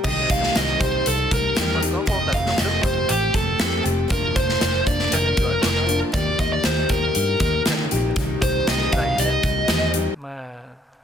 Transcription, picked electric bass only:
X:1
M:4/4
L:1/8
Q:1/4=118
K:Cdor
V:1 name="Picked electric bass" clef=bass
C,, C,, C,, C,, C,, C,, =E,,2 | F,,, F,,, F,,, F,,, A,,, F,,, F,, F,,, | F,,, F,,, F,,, F,,, F,,, F,,, F,,,2 | E,, E,, E,, E,, G,, E,, E, B,,, |
C,, C,, C,, C,, C,, C,, =E,,2 |]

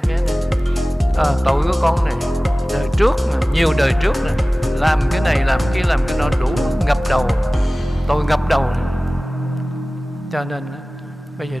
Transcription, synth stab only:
X:1
M:4/4
L:1/8
Q:"Swing 16ths" 1/4=124
K:Fm
V:1 name="Synth stab"
z [CEFAe]2 [CEFAe] z4 | z [CEFAe]2 [CEFAe] z4 | z [DEGBe]2 [DEGBe] z4 | z [DEGBe]2 [DEGBe] z3 [CEFAe]- |
[CEFAe]8- | [CEFAe]8 |]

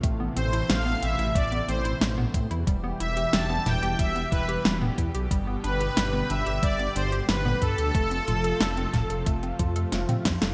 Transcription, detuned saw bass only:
X:1
M:4/4
L:1/16
Q:1/4=91
K:Am
V:1 name="Detuned saw bass" clef=bass
A,,,2 A,,,2 A,,,2 A,,, A,,, A,,,2 A,,,2 A,,,2 A,, E,, | E,,,2 E,,,2 E,,,2 E,,, E,,, E,,,2 E,,,2 E,,,2 E,, B,,, | G,,,2 G,,,2 G,,,2 G,,, G,,, G,,,2 G,,,2 G,,,2 G,, D,, | F,,,2 F,,,2 F,,,2 F,,, F,,, F,,,2 F,,2 F,,, z F,, F,,, |]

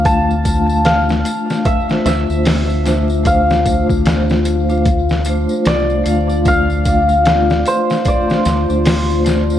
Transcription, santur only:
X:1
M:4/4
L:1/8
Q:"Swing 16ths" 1/4=75
K:Dm
V:1 name="Santur"
a2 f2 e e3 | f4 z2 d2 | f3 c d4 |]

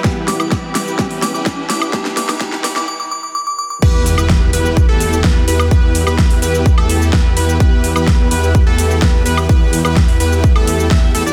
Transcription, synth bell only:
X:1
M:4/4
L:1/16
Q:1/4=127
K:Em
V:1 name="Synth bell"
z2 d' d' z2 d' z3 d' d' z2 d' z | z2 d' d' z2 d' d' d' d' d' d' d' d' d' d' | z16 | z16 |
z16 | z16 |]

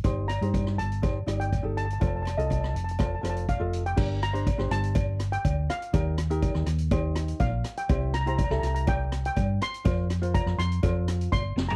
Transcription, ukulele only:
X:1
M:4/4
L:1/16
Q:1/4=122
K:Cdor
V:1 name="Ukulele"
[EGc]2 z [EGc]3 z2 [EGc] z [EGd]2 z [EGA]2 z | [FAc]2 z [FAe]3 z2 [FAc] z [FAc]2 z [FAe]2 z | [DGB]2 z [DGc] z [DGc]4- [DGc] z6 | [EGB]2 z [EGB]3 z2 [EGc]4- [EGc] z3 |
[=EGc]2 z [EGc] z [EGA]4- [EGA] z6 | [FBc]2 z [FBc]3 z2 [FAc]4- [FAc] z3 |]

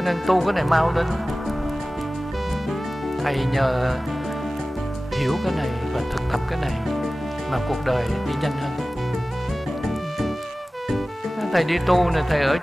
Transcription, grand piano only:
X:1
M:4/4
L:1/8
Q:1/4=172
K:Bm
V:1 name="Grand piano"
z [F,FA]2 [F,FA]2 [F,FA]2 [D,Dd] | [D,Dd]2 [F,FA] [D,Dd]2 [G,GB] [G,GB] [D,Dd]- | [D,Dd] [F,FA]2 [F,FA]2 [F,FA]2 [D,Dd] | [D,Dd]2 [F,FA] [D,Dd]2 [G,GB] [G,GB] [D,Dd]- |
[D,Dd] [F,FA]2 [F,FA]2 [F,FA]2 [D,Dd] | [D,Dd]2 [F,FA] [D,Dd]2 [G,GB] [G,GB] [D,Dd]- | [D,Dd] [F,FA]2 [F,FA]2 [F,FA]2 [D,Dd] | [DFA] z [DFA] z3 [B,DG] z |
z [F,FA]2 [F,FA]2 [F,FA]2 [D,Dd] |]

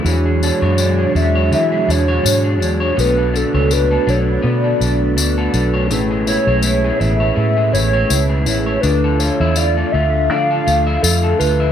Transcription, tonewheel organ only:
X:1
M:4/4
L:1/8
Q:"Swing 16ths" 1/4=82
K:A
V:1 name="Tonewheel organ"
[DFGc]8 | [DFAB]8 | [CEGB]8 | [D=FGA]8 |]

